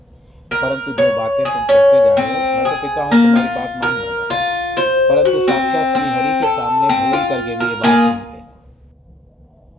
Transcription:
0.51 0.97 A#4 medium
0.98 1.45 C#5 medium
1.45 1.69 G#4 medium
1.69 2.15 C#4 medium
2.17 2.63 C4 medium
2.65 3.11 G#4 medium
3.11 3.35 A#3 medium
3.36 3.81 F4 medium
3.82 4.29 A#4 medium
4.30 4.76 F4 medium
4.77 5.23 C5 medium
5.25 5.48 F#4 medium
5.48 5.94 C4 medium
5.95 6.41 C4 medium
6.42 6.88 A4 medium
6.89 7.13 C4 medium
7.13 7.59 F4 medium
7.60 7.84 A#4 medium
7.84 8.06 A#3 medium
7.84 8.06 F4 medium
7.84 8.07 G#4 medium

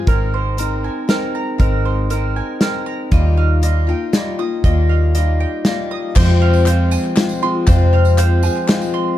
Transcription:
0.00 1.60 G#3 soft
0.00 1.60 C4 soft
0.07 0.88 G#1 medium
0.07 0.56 G#3 medium
0.07 0.57 C4 medium
0.07 0.59 D#4 medium
0.07 0.58 A#4 medium
0.07 0.60 A#4 medium
0.07 kick medium
0.07 closed hi-hat soft
0.34 1.35 C5 medium
0.57 1.06 G#3 soft
0.57 1.08 C4 soft
0.57 1.09 D#4 medium
0.57 1.08 A#4 medium
0.57 1.10 A#4 medium
0.57 closed hi-hat medium
0.84 1.34 G#5 medium
1.08 1.57 G#3 medium
1.08 1.58 C4 medium
1.08 1.60 D#4 medium
1.08 1.59 A#4 medium
1.08 1.60 A#4 medium
1.08 snare medium
1.08 closed hi-hat medium
1.35 2.36 A#5 medium
1.58 2.40 G#1 medium
1.58 2.09 G#3 medium
1.58 2.10 C4 medium
1.58 2.11 D#4 medium
1.58 2.09 A#4 medium
1.58 2.12 A#4 medium
1.58 kick medium
1.58 closed hi-hat soft
1.85 2.87 C5 medium
2.10 2.59 G#3 medium
2.10 2.60 C4 soft
2.10 2.62 D#4 medium
2.10 2.60 A#4 medium
2.10 2.63 A#4 medium
2.10 closed hi-hat soft
2.36 2.86 G#5 medium
2.61 3.12 G#3 medium
2.61 3.12 C4 medium
2.61 3.13 D#4 medium
2.61 3.12 A#4 medium
2.61 3.13 A#4 medium
2.61 snare medium
2.61 closed hi-hat medium
2.86 3.12 A#5 medium
3.12 3.92 D#2 medium
3.12 3.63 D#3 medium
3.12 3.61 G3 medium
3.12 3.61 A#3 medium
3.12 3.62 D#4 medium
3.12 3.64 F4 medium
3.12 3.62 D#5 medium
3.12 kick medium
3.12 closed hi-hat soft
3.37 4.39 F5 medium
3.62 3.88 G3 soft
3.62 3.88 A#3 soft
3.62 3.88 D#4 medium
3.62 3.85 F4 medium
3.62 4.13 D#5 medium
3.62 closed hi-hat medium
3.87 4.13 A#3 soft
3.87 4.14 D#4 soft
3.87 4.13 F4 soft
3.87 4.89 G5 medium
4.13 4.38 G3 medium
4.13 4.39 A#3 medium
4.13 4.40 D#4 medium
4.13 4.37 F4 medium
4.13 4.63 D#5 medium
4.13 snare medium
4.13 closed hi-hat medium
4.39 4.64 A#3 soft
4.39 4.64 D#4 soft
4.39 4.64 F4 medium
4.39 5.40 D#6 medium
4.64 5.44 D#2 medium
4.64 5.15 D#3 medium
4.64 5.14 G3 medium
4.64 5.15 A#3 medium
4.64 5.15 D#4 medium
4.64 5.16 F4 medium
4.64 5.14 D#5 medium
4.64 kick medium
4.64 closed hi-hat soft
4.89 5.40 F5 medium
5.15 5.64 G3 medium
5.15 5.64 A#3 soft
5.15 5.66 D#4 medium
5.15 5.66 F4 medium
5.15 5.64 D#5 medium
5.15 closed hi-hat medium
5.40 6.16 G5 medium
5.65 6.16 G3 medium
5.65 6.16 A#3 medium
5.65 6.17 D#4 medium
5.65 6.17 F4 medium
5.65 6.15 D#5 medium
5.65 snare medium
5.65 closed hi-hat medium
5.91 6.16 D#6 medium
6.15 6.67 F2 medium
6.15 6.96 F2 medium
6.15 6.67 C3 medium
6.15 9.18 F3 medium
6.15 6.65 F3 medium
6.15 9.18 G#3 medium
6.15 6.66 G#3 medium
6.15 9.18 C4 medium
6.15 6.66 C4 medium
6.15 6.68 F4 medium
6.15 6.65 C5 medium
6.15 kick medium
6.15 clap medium
6.15 crash medium
6.15 tambourine medium
6.28 tambourine soft
6.41 6.91 F5 medium
6.41 clap soft
6.54 tambourine medium
6.66 7.16 F3 medium
6.66 7.17 G#3 medium
6.66 7.17 C4 medium
6.66 7.19 F4 medium
6.66 7.66 C5 medium
6.66 clap medium
6.66 closed hi-hat medium
6.91 7.93 G#5 medium
6.91 tambourine medium
7.04 clap soft
7.16 7.42 F3 medium
7.16 7.43 G#3 medium
7.16 7.42 C4 medium
7.16 7.41 F4 medium
7.16 snare medium
7.16 clap loud
7.16 closed hi-hat medium
7.16 tambourine soft
7.29 tambourine medium
7.42 7.67 F3 medium
7.42 7.67 G#3 soft
7.42 7.68 C4 medium
7.42 7.67 F4 medium
7.42 8.44 C6 medium
7.67 8.18 F2 medium
7.67 8.47 F2 medium
7.67 8.18 C3 medium
7.67 8.18 F3 medium
7.67 8.19 G#3 medium
7.67 8.19 C4 medium
7.67 8.21 F4 medium
7.67 8.17 C5 medium
7.67 kick loud
7.67 clap medium
7.67 closed hi-hat medium
7.67 tambourine medium
7.79 tambourine soft
7.93 8.43 F5 medium
7.93 clap soft
8.05 tambourine medium
8.18 8.43 F3 medium
8.18 8.44 G#3 medium
8.18 8.43 C4 medium
8.18 8.42 F4 medium
8.18 9.18 C5 medium
8.18 clap loud
8.18 closed hi-hat medium
8.43 8.67 F3 soft
8.43 8.68 G#3 medium
8.43 8.69 C4 soft
8.43 8.68 F4 medium
8.43 9.18 G#5 medium
8.43 tambourine medium
8.56 clap soft
8.56 tambourine soft
8.68 9.18 F3 medium
8.68 9.18 G#3 medium
8.68 9.18 C4 medium
8.68 9.18 F4 medium
8.68 snare medium
8.68 clap loud
8.68 closed hi-hat medium
8.68 tambourine soft
8.81 tambourine medium
8.94 9.18 C6 medium

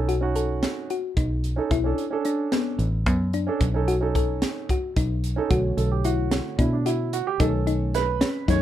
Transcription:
0.00 0.64 B1 medium
0.00 0.12 C#4 medium
0.00 0.13 D#4 medium
0.00 0.13 A4 medium
0.09 0.28 F#4 medium
0.09 closed hi-hat medium
0.21 0.92 C#4 medium
0.21 0.92 D#4 medium
0.21 0.93 F#4 medium
0.36 0.75 A4 medium
0.36 closed hi-hat medium
0.63 snare medium
0.63 closed hi-hat medium
0.90 1.10 F#4 medium
0.90 closed hi-hat medium
1.17 1.58 B1 medium
1.17 1.56 D#4 medium
1.17 kick loud
1.17 closed hi-hat medium
1.44 closed hi-hat soft
1.56 1.71 C#4 medium
1.56 1.71 D#4 medium
1.56 1.72 A4 medium
1.71 1.92 B1 medium
1.71 2.11 E4 medium
1.71 kick medium
1.71 closed hi-hat medium
1.84 2.02 C#4 medium
1.84 2.03 D4 medium
1.84 2.03 A4 medium
1.98 closed hi-hat soft
2.11 2.82 C#4 medium
2.11 2.82 D4 medium
2.11 2.83 A4 medium
2.25 2.45 D4 medium
2.25 closed hi-hat soft
2.52 2.92 B3 medium
2.52 snare medium
2.52 closed hi-hat medium
2.79 3.06 A1 medium
2.79 closed hi-hat medium
3.06 3.48 F#2 medium
3.06 3.27 B3 medium
3.06 kick medium
3.06 closed hi-hat medium
3.33 3.73 D4 medium
3.33 closed hi-hat medium
3.47 3.61 C#4 medium
3.47 3.61 D4 medium
3.47 3.62 A4 medium
3.61 4.43 B1 medium
3.61 kick medium
3.61 closed hi-hat medium
3.74 3.92 C#4 medium
3.74 3.92 D#4 medium
3.74 3.93 A4 medium
3.88 4.08 F#4 medium
3.88 closed hi-hat medium
4.01 4.72 C#4 medium
4.01 4.72 D#4 medium
4.01 4.73 A4 medium
4.15 4.55 A4 medium
4.15 kick medium
4.15 closed hi-hat medium
4.42 snare medium
4.42 closed hi-hat medium
4.69 4.90 F#4 medium
4.69 kick medium
4.69 closed hi-hat medium
4.96 5.38 B1 medium
4.96 5.36 D#4 medium
4.96 kick medium
4.96 closed hi-hat medium
5.24 closed hi-hat medium
5.36 5.49 C#4 medium
5.36 5.51 D#4 medium
5.36 5.51 A4 medium
5.50 5.71 B1 medium
5.50 7.36 D3 medium
5.50 7.36 A3 soft
5.50 5.90 F#4 medium
5.50 kick loud
5.50 closed hi-hat medium
5.77 6.39 B1 medium
5.77 5.90 A4 medium
5.77 closed hi-hat medium
5.91 6.05 G4 medium
6.04 6.44 E4 medium
6.04 6.61 F#4 medium
6.04 closed hi-hat medium
6.31 snare medium
6.31 closed hi-hat medium
6.59 7.21 B2 medium
6.59 6.78 D4 medium
6.59 6.73 E4 medium
6.59 kick medium
6.59 closed hi-hat medium
6.73 6.87 D4 medium
6.86 7.14 E4 medium
6.86 7.25 F#4 medium
6.86 closed hi-hat medium
7.13 7.27 F#4 medium
7.13 closed hi-hat medium
7.27 7.39 G4 medium
7.40 8.22 B1 loud
7.40 8.17 D#3 medium
7.40 8.17 A3 soft
7.40 8.18 C#4 medium
7.40 7.60 D#4 loud
7.40 7.91 A4 medium
7.40 kick loud
7.40 closed hi-hat medium
7.67 8.06 D#4 medium
7.67 closed hi-hat medium
7.94 8.50 B4 loud
7.94 snare soft
7.94 closed hi-hat medium
8.21 8.41 C#4 medium
8.21 snare loud
8.21 closed hi-hat medium
8.48 8.62 F#2 medium
8.48 8.62 D#3 soft
8.48 8.62 A3 soft
8.48 8.62 C#4 medium
8.48 8.62 D#4 medium
8.48 8.62 C#5 loud
8.48 kick medium
8.48 snare soft
8.48 closed hi-hat medium

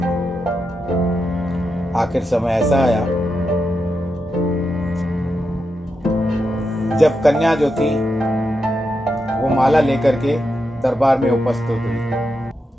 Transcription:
0.00 2.56 F1 medium
0.00 0.62 F2 medium
0.00 2.56 F2 medium
0.00 0.65 F3 medium
0.00 0.65 C4 medium
0.00 0.66 A4 medium
0.00 0.46 G5 medium
0.04 0.43 C5 medium
0.46 0.86 D5 medium
0.46 0.90 F5 medium
0.87 2.35 F2 medium
0.87 2.38 F3 soft
0.87 2.38 C4 soft
0.87 2.39 A4 medium
0.87 2.15 E5 medium
0.92 2.15 C5 soft
2.60 6.01 F1 soft
2.60 4.07 F2 medium
2.60 6.01 F2 soft
2.60 4.11 F3 medium
2.60 4.11 D4 soft
2.60 3.06 A4 medium
2.60 3.01 D5 medium
3.06 3.46 A4 medium
3.06 3.49 C5 medium
3.48 4.32 A4 medium
3.48 5.15 D5 medium
4.32 5.80 F2 medium
4.32 5.83 F3 medium
4.32 5.83 D4 soft
4.32 5.84 A4 medium
6.04 9.46 A1 medium
6.04 7.51 A2 medium
6.04 9.45 A2 medium
6.04 7.55 A3 medium
6.04 7.55 E4 medium
6.04 7.55 C5 medium
6.91 7.31 E5 medium
6.91 7.35 G5 medium
7.35 7.75 D5 soft
7.35 7.79 F5 medium
7.76 9.24 A2 medium
7.76 9.27 A3 medium
7.76 9.28 E4 soft
7.76 9.28 A4 medium
7.76 8.18 C5 soft
7.76 8.19 E5 medium
8.20 8.61 E5 medium
8.20 8.65 G5 medium
8.63 9.04 E5 medium
8.63 9.08 A5 medium
9.06 9.27 D5 medium
9.06 9.29 F5 medium
9.28 9.48 E5 medium
9.28 9.50 G5 medium
9.48 12.51 A#1 soft
9.48 10.97 A#2 medium
9.48 12.51 A#2 soft
9.48 11.00 A#3 medium
9.48 11.00 F4 soft
9.48 11.01 D5 medium
9.48 12.07 F5 medium
11.21 12.51 A#2 medium
11.21 12.51 A#3 medium
11.21 12.51 F4 medium
11.21 12.11 A#4 medium
12.12 12.51 A#4 soft
12.12 12.51 D5 soft
12.12 12.51 G5 medium

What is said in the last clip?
थे। आखिर समय ऐसा आया, जब कन्या जो थी वो माला लेकर के दरबार में उपस्थित हुई।